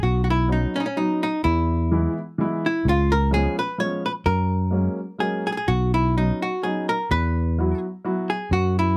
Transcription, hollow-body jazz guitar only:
0, 0, Header, 1, 2, 480
1, 0, Start_track
1, 0, Key_signature, 5, "major"
1, 0, Tempo, 471328
1, 20, Time_signature, 3, 2, 24, 8
1, 9132, End_track
2, 0, Start_track
2, 0, Title_t, "Hollow-body jazz guitar"
2, 0, Program_c, 0, 26
2, 30, Note_on_c, 0, 66, 77
2, 228, Note_off_c, 0, 66, 0
2, 245, Note_on_c, 0, 66, 52
2, 297, Note_off_c, 0, 66, 0
2, 310, Note_on_c, 0, 64, 84
2, 527, Note_off_c, 0, 64, 0
2, 533, Note_on_c, 0, 63, 66
2, 771, Note_on_c, 0, 61, 74
2, 787, Note_off_c, 0, 63, 0
2, 815, Note_on_c, 0, 63, 59
2, 826, Note_off_c, 0, 61, 0
2, 874, Note_on_c, 0, 61, 72
2, 875, Note_off_c, 0, 63, 0
2, 989, Note_on_c, 0, 63, 66
2, 992, Note_off_c, 0, 61, 0
2, 1241, Note_off_c, 0, 63, 0
2, 1253, Note_on_c, 0, 63, 84
2, 1462, Note_off_c, 0, 63, 0
2, 1466, Note_on_c, 0, 64, 80
2, 2162, Note_off_c, 0, 64, 0
2, 2710, Note_on_c, 0, 64, 72
2, 2922, Note_off_c, 0, 64, 0
2, 2944, Note_on_c, 0, 65, 97
2, 3175, Note_on_c, 0, 70, 95
2, 3184, Note_off_c, 0, 65, 0
2, 3393, Note_off_c, 0, 70, 0
2, 3400, Note_on_c, 0, 68, 89
2, 3650, Note_off_c, 0, 68, 0
2, 3654, Note_on_c, 0, 71, 84
2, 3866, Note_off_c, 0, 71, 0
2, 3870, Note_on_c, 0, 73, 85
2, 4126, Note_off_c, 0, 73, 0
2, 4132, Note_on_c, 0, 71, 74
2, 4189, Note_off_c, 0, 71, 0
2, 4337, Note_on_c, 0, 70, 85
2, 5295, Note_off_c, 0, 70, 0
2, 5299, Note_on_c, 0, 68, 63
2, 5557, Note_off_c, 0, 68, 0
2, 5569, Note_on_c, 0, 68, 75
2, 5613, Note_off_c, 0, 68, 0
2, 5626, Note_on_c, 0, 68, 52
2, 5664, Note_off_c, 0, 68, 0
2, 5676, Note_on_c, 0, 68, 68
2, 5783, Note_on_c, 0, 66, 81
2, 5793, Note_off_c, 0, 68, 0
2, 6045, Note_off_c, 0, 66, 0
2, 6049, Note_on_c, 0, 64, 78
2, 6284, Note_off_c, 0, 64, 0
2, 6290, Note_on_c, 0, 63, 69
2, 6538, Note_off_c, 0, 63, 0
2, 6542, Note_on_c, 0, 66, 72
2, 6756, Note_on_c, 0, 68, 62
2, 6770, Note_off_c, 0, 66, 0
2, 7013, Note_off_c, 0, 68, 0
2, 7017, Note_on_c, 0, 70, 85
2, 7241, Note_off_c, 0, 70, 0
2, 7245, Note_on_c, 0, 71, 93
2, 7934, Note_off_c, 0, 71, 0
2, 8451, Note_on_c, 0, 68, 67
2, 8655, Note_off_c, 0, 68, 0
2, 8685, Note_on_c, 0, 66, 84
2, 8937, Note_off_c, 0, 66, 0
2, 8950, Note_on_c, 0, 64, 78
2, 9132, Note_off_c, 0, 64, 0
2, 9132, End_track
0, 0, End_of_file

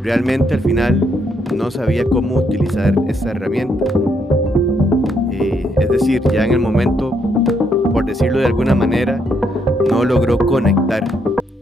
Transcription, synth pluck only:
0, 0, Header, 1, 2, 480
1, 0, Start_track
1, 0, Tempo, 487805
1, 155, Time_signature, 4, 2, 24, 8
1, 11219, End_track
2, 0, Start_track
2, 0, Title_t, "Synth pluck"
2, 0, Program_c, 0, 84
2, 157, Note_on_c, 0, 60, 100
2, 276, Note_off_c, 0, 60, 0
2, 400, Note_on_c, 0, 72, 71
2, 511, Note_off_c, 0, 72, 0
2, 639, Note_on_c, 0, 65, 99
2, 751, Note_off_c, 0, 65, 0
2, 878, Note_on_c, 0, 55, 76
2, 990, Note_off_c, 0, 55, 0
2, 1006, Note_on_c, 0, 60, 74
2, 1112, Note_off_c, 0, 60, 0
2, 1247, Note_on_c, 0, 58, 75
2, 1352, Note_off_c, 0, 58, 0
2, 1489, Note_on_c, 0, 67, 73
2, 1587, Note_off_c, 0, 67, 0
2, 1840, Note_on_c, 0, 72, 72
2, 1951, Note_off_c, 0, 72, 0
2, 1967, Note_on_c, 0, 67, 99
2, 2072, Note_off_c, 0, 67, 0
2, 2078, Note_on_c, 0, 60, 96
2, 2196, Note_off_c, 0, 60, 0
2, 2318, Note_on_c, 0, 72, 71
2, 2430, Note_off_c, 0, 72, 0
2, 2559, Note_on_c, 0, 65, 101
2, 2671, Note_off_c, 0, 65, 0
2, 2800, Note_on_c, 0, 55, 75
2, 2911, Note_off_c, 0, 55, 0
2, 2925, Note_on_c, 0, 60, 75
2, 3031, Note_off_c, 0, 60, 0
2, 3165, Note_on_c, 0, 58, 79
2, 3271, Note_off_c, 0, 58, 0
2, 3406, Note_on_c, 0, 67, 75
2, 3506, Note_off_c, 0, 67, 0
2, 3760, Note_on_c, 0, 72, 77
2, 3871, Note_off_c, 0, 72, 0
2, 3887, Note_on_c, 0, 67, 102
2, 3992, Note_off_c, 0, 67, 0
2, 3999, Note_on_c, 0, 60, 96
2, 4117, Note_off_c, 0, 60, 0
2, 4240, Note_on_c, 0, 72, 70
2, 4351, Note_off_c, 0, 72, 0
2, 4477, Note_on_c, 0, 65, 100
2, 4590, Note_off_c, 0, 65, 0
2, 4717, Note_on_c, 0, 55, 76
2, 4830, Note_off_c, 0, 55, 0
2, 4843, Note_on_c, 0, 60, 78
2, 4950, Note_off_c, 0, 60, 0
2, 5081, Note_on_c, 0, 58, 76
2, 5189, Note_off_c, 0, 58, 0
2, 5323, Note_on_c, 0, 67, 75
2, 5424, Note_off_c, 0, 67, 0
2, 5676, Note_on_c, 0, 72, 76
2, 5789, Note_off_c, 0, 72, 0
2, 5803, Note_on_c, 0, 67, 102
2, 5910, Note_off_c, 0, 67, 0
2, 5914, Note_on_c, 0, 60, 99
2, 6034, Note_off_c, 0, 60, 0
2, 6156, Note_on_c, 0, 72, 75
2, 6269, Note_off_c, 0, 72, 0
2, 6395, Note_on_c, 0, 65, 100
2, 6509, Note_off_c, 0, 65, 0
2, 6635, Note_on_c, 0, 55, 73
2, 6749, Note_off_c, 0, 55, 0
2, 6760, Note_on_c, 0, 60, 75
2, 6869, Note_off_c, 0, 60, 0
2, 7004, Note_on_c, 0, 58, 75
2, 7111, Note_off_c, 0, 58, 0
2, 7243, Note_on_c, 0, 58, 100
2, 7345, Note_off_c, 0, 58, 0
2, 7356, Note_on_c, 0, 70, 99
2, 7424, Note_off_c, 0, 70, 0
2, 7596, Note_on_c, 0, 67, 76
2, 7709, Note_off_c, 0, 67, 0
2, 7724, Note_on_c, 0, 58, 101
2, 7784, Note_off_c, 0, 58, 0
2, 7837, Note_on_c, 0, 60, 101
2, 7956, Note_off_c, 0, 60, 0
2, 8076, Note_on_c, 0, 72, 72
2, 8189, Note_off_c, 0, 72, 0
2, 8317, Note_on_c, 0, 65, 101
2, 8430, Note_off_c, 0, 65, 0
2, 8556, Note_on_c, 0, 55, 74
2, 8669, Note_off_c, 0, 55, 0
2, 8684, Note_on_c, 0, 60, 75
2, 8791, Note_off_c, 0, 60, 0
2, 8924, Note_on_c, 0, 58, 77
2, 9031, Note_off_c, 0, 58, 0
2, 9161, Note_on_c, 0, 67, 74
2, 9263, Note_off_c, 0, 67, 0
2, 9515, Note_on_c, 0, 72, 79
2, 9629, Note_off_c, 0, 72, 0
2, 9644, Note_on_c, 0, 67, 100
2, 9751, Note_off_c, 0, 67, 0
2, 9758, Note_on_c, 0, 60, 98
2, 9876, Note_off_c, 0, 60, 0
2, 9996, Note_on_c, 0, 72, 75
2, 10109, Note_off_c, 0, 72, 0
2, 10233, Note_on_c, 0, 65, 100
2, 10348, Note_off_c, 0, 65, 0
2, 10473, Note_on_c, 0, 55, 76
2, 10588, Note_off_c, 0, 55, 0
2, 10600, Note_on_c, 0, 60, 77
2, 10708, Note_off_c, 0, 60, 0
2, 10838, Note_on_c, 0, 58, 78
2, 10948, Note_off_c, 0, 58, 0
2, 11082, Note_on_c, 0, 67, 74
2, 11184, Note_off_c, 0, 67, 0
2, 11219, End_track
0, 0, End_of_file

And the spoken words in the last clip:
realmente al final no sabía cómo utilizar esa herramienta. Eh, es decir, ya en el momento, por decirlo de alguna manera, no logró conectar.